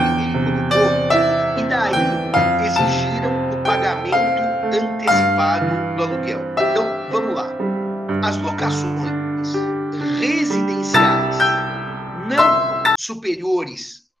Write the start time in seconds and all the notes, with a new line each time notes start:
Already playing: E2 G5
0.34 C3
0.71 C4 D5
1.10 E4 E5
1.56 C4
1.93 E3 G5
2.34 F2 F5
2.76 C3 A5
3.23 C4
3.65 A4 G5
4.12 C4 F5
4.63 A3
5.07 G2 F5
5.61 E3
6.11 C4
6.57 G4 E5
7.11 C4
7.60 G3
8.09 G2
8.58 D3
9.06 D4
9.54 G4
10.01 D4
10.50 G3
10.94 C2 G3 E4 G4 A5 E6 A6
11.40 G5 E6 G6
12.38 E5 C6 E6
12.85 A5 E6 A6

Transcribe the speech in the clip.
ele, ele colocou, e daí exigiram o pagamento antecipado do aluguel. Então, vamos lá. As locações residenciais não superiores